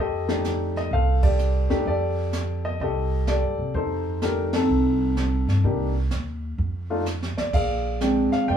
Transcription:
Already playing: upright bass F2, grand piano D#5
0.00 grand piano G4 A4
0.28 grand piano A3 D4 D#4 G4, snare
0.44 snare, hi-hat pedal
0.76 grand piano D#5, snare
0.91 upright bass C2, grand piano A4 C5 F5, brush sweep, kick
1.23 grand piano G4 A4 D5, kick, ride
1.39 hi-hat pedal
1.69 upright bass E2, grand piano A3 D4 D#4 G4, snare
1.86 upright bass F2, grand piano G4 A4 D5, brush sweep, kick
2.33 snare, hi-hat pedal
2.65 grand piano D#5
2.80 upright bass C2, grand piano G4 A4 D#5, brush sweep, kick
3.27 grand piano G4 A4 D5, snare, hi-hat pedal
3.42 upright bass G2
3.58 upright bass C3
3.74 upright bass F2, grand piano D#4 A4 C5, brush sweep, kick
4.22 grand piano A3 D4 D#4 G4 A#4, snare, hi-hat pedal
4.53 grand piano C4 A4, snare, ride
4.57 grand piano D#4
4.69 upright bass C2, brush sweep
5.16 snare, hi-hat pedal
5.47 upright bass G2, snare
5.64 upright bass C2, grand piano A#3 D4 D#4 G4, brush sweep, kick
6.11 upright bass D#2, snare, hi-hat pedal
6.58 upright bass F2, brush sweep, kick
6.90 grand piano A3 D4 D#4 F4
7.06 snare, hi-hat pedal
7.23 snare
7.38 grand piano D5, muted upright bass stroke, snare
7.53 upright bass A#1, grand piano G#4 D5 F5, brush sweep, kick, crash
8.01 grand piano G#3 C4 D4 G5, snare, hi-hat pedal
8.32 grand piano F5, snare
8.48 upright bass F1, grand piano C5 D5 G5, brush sweep, kick

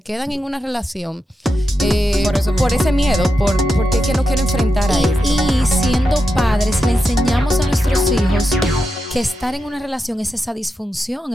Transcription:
1.46 synth drone F#3 F#4, synth stab F#3 C#4 F#4, kick, closed hi-hat
1.68 808-style bass F#1, open hi-hat
1.80 808-style bass F#1, synth stab F#3 C#4 F#4, closed hi-hat
1.91 kick, closed hi-hat
2.13 808-style bass F#1, synth stab F#3 C#4 F#4, open hi-hat
2.25 808-style bass F#1, closed hi-hat
2.35 kick, closed hi-hat
2.47 synth stab F#3 C#4 F#4
2.58 808-style bass F#1, open hi-hat
2.69 808-style bass F#1, closed hi-hat
2.80 synth stab F#3 C#4 F#4, kick, closed hi-hat
3.02 808-style bass F#1, open hi-hat
3.14 808-style bass F#1, closed hi-hat
3.25 synth stab F#3 C#4 F#4, kick, closed hi-hat
3.47 808-style bass F#1, kick, open hi-hat
3.59 808-style bass F#1, synth stab F#3 C#4 F#4, closed hi-hat
3.70 kick, closed hi-hat
3.92 808-style bass F#1, synth stab F#3 C#4 F#4, open hi-hat
4.04 808-style bass F#1, closed hi-hat
4.14 kick, closed hi-hat
4.26 synth stab F#3 C#4 F#4
4.37 808-style bass F#1, open hi-hat
4.49 808-style bass F#1, closed hi-hat
4.59 synth stab F#3 C#4 F#4, kick, closed hi-hat
4.82 808-style bass F#1, open hi-hat
4.93 808-style bass F#1, closed hi-hat
5.04 acid bass F#2, synth stab F#3 C#4 F#4, kick, closed hi-hat
5.16 acid bass E2
5.26 808-style bass F#1, open hi-hat
5.38 808-style bass F#1, synth stab F#3 C#4 F#4, closed hi-hat
5.49 acid bass F#2, kick, closed hi-hat
5.60 acid bass F#3
5.71 808-style bass F#1, synth stab F#3 C#4 F#4, open hi-hat
5.83 808-style bass F#1, acid bass F#2, closed hi-hat
5.94 acid bass F#2, kick, closed hi-hat
6.05 acid bass E2, synth stab F#3 C#4 F#4
6.16 808-style bass F#1, open hi-hat
6.28 808-style bass F#1, closed hi-hat
6.38 acid bass F#2, synth stab F#3 C#4 F#4, kick, closed hi-hat
6.50 acid bass F#3
6.61 808-style bass F#1, open hi-hat
6.72 808-style bass F#1, acid bass F#2, closed hi-hat
6.83 acid bass F#2, synth stab F#3 C#4 F#4, kick, closed hi-hat
6.95 acid bass E2
7.05 808-style bass F#1, kick, open hi-hat
7.17 808-style bass F#1, synth stab F#3 C#4 F#4, closed hi-hat
7.28 acid bass F#2, kick, closed hi-hat
7.40 acid bass F#3
7.50 808-style bass F#1, synth stab F#3 C#4 F#4, open hi-hat
7.62 808-style bass F#1, acid bass F#2, closed hi-hat
7.73 acid bass F#2, kick, closed hi-hat
7.84 acid bass E2, synth stab F#3 C#4 F#4
7.95 acid bass F#1, 808-style bass F#1, synth stab F#3 C#4 F#4, open hi-hat
8.07 808-style bass F#1, synth stab F#3 C#4 F#4, closed hi-hat
8.17 acid bass F#3, kick, closed hi-hat
8.29 acid bass F#2, synth stab F#3 C#4 F#4
8.40 808-style bass F#1, open hi-hat
8.51 808-style bass F#1, acid bass F#2, synth stab F#3 C#4 F#4, closed hi-hat
8.62 808-style bass F#1, acid bass F#2, synth stab F#3 C#4 F#4, snare, floor tom, crash

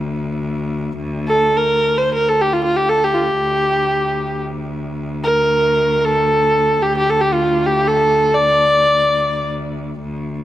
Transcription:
Already playing: cello D2
1.28 kamancheh A4
1.57 kamancheh A#4
1.98 kamancheh C5
2.14 kamancheh A#4
2.29 kamancheh A4
2.41 kamancheh G4
2.53 kamancheh F4
2.64 kamancheh F4
2.76 kamancheh G4
2.89 kamancheh A4
3.04 kamancheh G4
3.13 kamancheh F4 G4
3.38 cello D2
5.24 kamancheh A#4
6.00 kamancheh A#4
6.04 kamancheh A4
6.82 kamancheh G4
6.97 kamancheh G4
7.10 kamancheh A4
7.21 kamancheh G4
7.33 kamancheh F4
7.66 kamancheh G4
7.88 kamancheh A4
8.34 kamancheh D5
10.02 cello D2

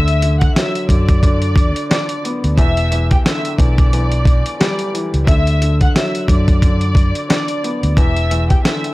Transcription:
Already playing: fingered electric bass D2, upright piano D3, violin section E5 E6
0.08 closed hi-hat
0.22 upright piano D3, closed hi-hat
0.40 violin section F#5 F#6, kick, closed hi-hat
0.55 upright piano F#3, violin section E5 E6, snare, closed hi-hat
0.75 closed hi-hat
0.89 fingered electric bass F#2, upright piano D3, violin section D5 D6, kick, closed hi-hat
1.08 kick, closed hi-hat
1.23 upright piano D3, kick, closed hi-hat
1.42 closed hi-hat
1.56 kick, closed hi-hat
1.76 closed hi-hat
1.90 upright piano D4, violin section D5 D6, snare, closed hi-hat
2.09 closed hi-hat
2.24 upright piano B3, closed hi-hat
2.44 fingered electric bass D2, closed hi-hat
2.57 fingered electric bass E1, upright piano E2, violin section E5 E6, kick, closed hi-hat
2.77 closed hi-hat
2.91 upright piano E2, closed hi-hat
3.11 violin section G4 G5, kick, closed hi-hat
3.25 upright piano D3, violin section E5 E6, snare, closed hi-hat
3.45 closed hi-hat
3.58 fingered electric bass B1, upright piano E2, violin section D5 D6, kick, closed hi-hat
3.78 kick, closed hi-hat
3.93 upright piano E2, closed hi-hat
4.11 closed hi-hat
4.25 kick, closed hi-hat
4.46 closed hi-hat
4.58 upright piano G3, violin section D5 D6, snare, closed hi-hat
4.79 closed hi-hat
4.94 upright piano E3, closed hi-hat
5.14 fingered electric bass C#2, closed hi-hat
5.27 fingered electric bass D2, upright piano D3, violin section E5 E6, kick, closed hi-hat
5.47 closed hi-hat
5.62 upright piano D3, closed hi-hat
5.81 violin section F#5 F#6, kick, closed hi-hat
5.95 upright piano F#3, violin section E5 E6, snare, closed hi-hat
6.15 closed hi-hat
6.28 fingered electric bass F#2, upright piano D3, violin section D5 D6, kick, closed hi-hat
6.48 kick, closed hi-hat
6.62 upright piano D3, kick, closed hi-hat
6.81 closed hi-hat
6.95 kick, closed hi-hat
7.15 closed hi-hat
7.29 upright piano D4, violin section D5 D6, snare, closed hi-hat
7.48 closed hi-hat
7.63 upright piano B3, closed hi-hat
7.83 fingered electric bass D2, closed hi-hat
7.97 fingered electric bass E1, upright piano E2, violin section E5 E6, kick, closed hi-hat
8.16 closed hi-hat
8.31 upright piano E2, closed hi-hat
8.50 violin section G4 G5, kick, closed hi-hat
8.64 upright piano D3, violin section E5 E6, snare, closed hi-hat
8.84 closed hi-hat

